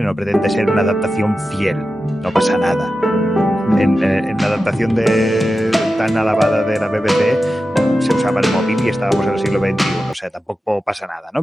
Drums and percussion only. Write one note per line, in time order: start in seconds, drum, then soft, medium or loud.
4.40 snare soft
4.57 high tom soft
4.73 mid tom medium
4.90 floor tom medium
5.07 kick loud
5.07 closed hi-hat medium
5.07 crash medium
5.40 kick medium
5.40 closed hi-hat medium
5.58 closed hi-hat soft
5.74 snare medium
5.74 clap medium
5.74 closed hi-hat medium
6.08 kick medium
6.08 closed hi-hat medium
6.41 kick medium
6.41 closed hi-hat medium
6.76 closed hi-hat medium
7.09 snare medium
7.09 clap medium
7.09 closed hi-hat medium
7.43 closed hi-hat medium
7.77 kick loud
7.77 closed hi-hat medium
8.11 kick medium
8.11 closed hi-hat medium
8.28 closed hi-hat soft
8.44 snare medium
8.44 clap medium
8.44 closed hi-hat medium
8.78 kick medium
8.78 closed hi-hat medium
9.12 kick medium
9.12 closed hi-hat medium
9.46 kick medium
9.46 closed hi-hat medium
9.80 snare medium
9.80 clap medium
9.80 closed hi-hat medium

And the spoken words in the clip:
No pretende ser una adaptación fiel. No pasa nada. Mm, En, eh, en la adaptación de tan alabada de la BBC mm, se usaba el móvil y estábamos en el siglo XXI. O sea, tampoco pasa nada, ¿no?